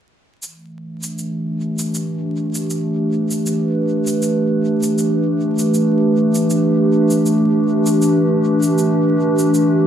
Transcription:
0.42 9.86 E3 medium
0.42 shaker soft
0.55 9.86 A3 medium
0.83 9.86 D4 medium
1.03 shaker soft
1.10 9.86 G4 medium
1.18 shaker soft
1.79 shaker soft
1.94 shaker soft
2.55 9.86 B4 medium
2.55 shaker soft
2.70 shaker soft
3.31 shaker soft
3.46 shaker soft
4.07 shaker soft
4.22 shaker soft
4.83 shaker soft
4.98 shaker soft
5.59 shaker soft
5.74 shaker soft
6.35 shaker soft
6.50 shaker soft
7.10 shaker soft
7.26 shaker soft
7.86 shaker soft
8.02 shaker soft
8.63 shaker soft
8.78 shaker soft
9.39 shaker soft
9.54 shaker soft

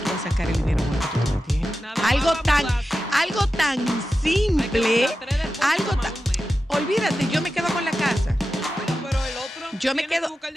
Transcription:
0.07 snare loud
0.07 clap loud
0.07 closed hi-hat medium
0.31 kick medium
0.31 closed hi-hat medium
0.44 0.87 A#1 loud
0.44 snare soft
0.55 kick loud
0.55 closed hi-hat medium
0.68 kick medium
0.78 snare loud
0.78 closed hi-hat medium
0.91 1.00 A#1 medium
0.91 snare soft
1.02 clap loud
1.02 closed hi-hat medium
1.15 1.24 A#2 loud
1.15 snare soft
1.26 1.36 G1 loud
1.26 closed hi-hat medium
1.50 kick loud
1.50 closed hi-hat medium
1.63 snare soft
1.74 closed hi-hat medium
1.97 snare loud
1.97 clap medium
1.97 closed hi-hat medium
2.10 kick medium
2.21 snare soft
2.21 closed hi-hat medium
2.35 closed hi-hat soft
2.45 kick loud
2.45 closed hi-hat medium
2.58 snare soft
2.69 kick medium
2.69 closed hi-hat medium
2.92 snare loud
2.92 clap loud
2.92 closed hi-hat medium
3.17 closed hi-hat medium
3.30 snare soft
3.40 kick loud
3.40 closed hi-hat medium
3.53 snare soft
3.64 closed hi-hat medium
3.77 snare soft
3.88 snare loud
3.88 clap medium
3.88 closed hi-hat medium
4.12 kick medium
4.12 closed hi-hat medium
4.25 snare soft
4.36 kick loud
4.36 closed hi-hat medium
4.49 kick medium
4.59 snare loud
4.59 closed hi-hat medium
4.72 snare soft
4.83 clap medium
4.83 closed hi-hat medium
4.96 snare soft
5.07 closed hi-hat medium
5.31 kick loud
5.31 closed hi-hat medium
5.44 snare soft
5.54 closed hi-hat medium
5.78 snare loud
5.78 clap loud
5.78 closed hi-hat medium
5.91 kick medium
6.02 snare soft
6.02 closed hi-hat medium
6.16 closed hi-hat soft
6.26 kick loud
6.26 closed hi-hat medium
6.39 snare soft
6.50 kick medium
6.50 closed hi-hat medium
6.73 snare loud
6.73 clap medium
6.73 closed hi-hat medium
6.97 snare loud
6.97 closed hi-hat medium
7.10 snare medium
7.10 closed hi-hat medium
7.21 snare medium
7.21 closed hi-hat medium
7.34 snare medium
7.34 closed hi-hat medium
7.45 closed hi-hat medium
7.58 snare soft
7.69 snare loud
7.69 clap medium
7.69 closed hi-hat medium
7.93 snare medium
7.93 closed hi-hat medium
7.99 snare medium
7.99 closed hi-hat medium
8.06 snare medium
8.06 closed hi-hat medium
8.11 snare medium
8.11 closed hi-hat medium
8.17 kick loud
8.17 closed hi-hat medium
8.30 kick medium
8.41 snare loud
8.41 closed hi-hat medium
8.54 snare medium
8.54 closed hi-hat medium
8.64 clap medium
8.64 closed hi-hat medium
8.77 snare soft
8.88 snare medium
8.88 closed hi-hat medium
9.12 kick loud
9.12 crash medium

